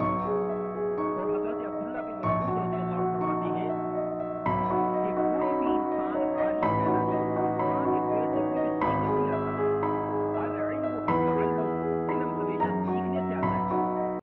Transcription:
0.00 B1 C#6
0.25 G#4
0.49 E5
0.75 G#4
0.98 D#4 C#6
1.23 G#4
1.47 E5
1.72 D#5
1.97 E5
2.23 A#1 C#6
2.48 F#4
2.73 E5
2.98 F#4
3.21 D#4 C#6
3.45 F#4
3.69 E5
3.95 D#5
4.20 E5
4.45 B1 B5
4.70 D#4 F#4
4.93 D#5
5.17 D#4 F#4
5.41 C#4 B5
5.66 D#4 F#4
5.91 D#5
6.14 D#4 C#5
6.38 D#5
6.62 A1 B5
6.86 D#4 F#4
7.11 D#5
7.36 D#4 F#4
7.59 C#4 B5
7.85 D#4 F#4
8.09 D#5
8.33 D#4 C#5
8.56 D#5
8.81 G#1 B5
9.06 G#4
9.32 E5
9.57 G#4
9.83 D#4 B5
10.09 G#4
10.34 E5
10.59 D#5
10.83 E5
11.08 E2 B5
11.33 G#4
11.58 E5
11.82 G#4
12.08 D#4 B5
12.34 G#4
12.60 F#2 A#5
12.87 F#4
13.15 E5
13.42 B1 B5
13.70 D#4 F#4
13.96 D#5

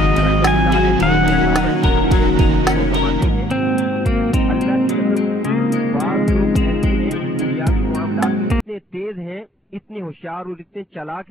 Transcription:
Already playing: F#1 G#2 D#3 F#3 G#3 C4 F#4 G#4 D#5
0.16 G#1 C4, ride
0.44 F#3 G#5, snare, ride, tambourine
0.71 C4 F#4 G#4, ride
0.76 F#3
0.98 D#1 D#3 F#3 A#3 C#4 D#4, ride
1.02 C#4 D#4 A#4 F#5
1.28 C#4, ride
1.42 D#1
1.56 D#4, snare, ride, tambourine
1.83 D#1 A#4, kick, ride
2.10 F#3 C#4 D#4, kick, ride
2.15 A#4
2.39 F1 D#4, kick, ride
2.67 C#4, snare, ride, tambourine
2.93 D#4 A#4, ride
2.98 C#4
3.22 G#2 G#3 A#3 C4 F#4, kick, closed hi-hat
3.50 C4, closed hi-hat
3.78 F#3, closed hi-hat
4.06 A#3 C4, kick, closed hi-hat
4.33 C4 D#4, kick, closed hi-hat
4.61 C4, closed hi-hat
4.89 F#3 G#3, closed hi-hat
5.17 C4, closed hi-hat
5.44 C#3 A#3 D#4 F4, closed hi-hat
5.72 G#3, closed hi-hat
6.00 F3 G#3, closed hi-hat
6.28 G#3, kick, closed hi-hat
6.55 C4, kick, closed hi-hat
6.83 G#3, kick, closed hi-hat
7.11 F3, closed hi-hat
7.39 G#3, closed hi-hat
7.66 G#2 G#3 A#3 F#4, kick, closed hi-hat
7.95 C4, closed hi-hat
8.22 F#3, snare, closed hi-hat
8.50 A#3 C4, kick, closed hi-hat

